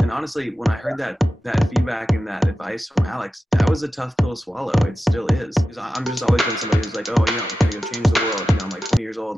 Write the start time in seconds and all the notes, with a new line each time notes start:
0.66 kick
1.21 kick
1.54 kick
1.58 kick
1.61 kick
1.76 kick
2.09 kick
2.42 kick
2.97 kick
3.53 kick
3.60 kick
3.67 kick
4.19 kick
4.74 kick
4.78 kick
4.81 kick
5.07 kick
5.29 kick
5.57 kick
5.95 closed hi-hat
6.06 cross-stick, closed hi-hat
6.17 closed hi-hat
6.28 kick
6.39 cross-stick, clap, closed hi-hat
6.50 closed hi-hat
6.61 closed hi-hat
6.72 kick, closed hi-hat
6.83 closed hi-hat
6.95 closed hi-hat
7.06 closed hi-hat
7.17 kick
7.28 clap, closed hi-hat
7.39 closed hi-hat
7.50 closed hi-hat
7.61 kick, closed hi-hat
7.72 closed hi-hat
7.83 cross-stick, closed hi-hat
7.94 closed hi-hat
8.05 kick, closed hi-hat
8.16 cross-stick, clap, closed hi-hat
8.32 closed hi-hat
8.38 closed hi-hat
8.49 kick, closed hi-hat
8.60 closed hi-hat
8.71 closed hi-hat
8.82 cross-stick, closed hi-hat
8.86 closed hi-hat
8.89 closed hi-hat
8.93 kick, closed hi-hat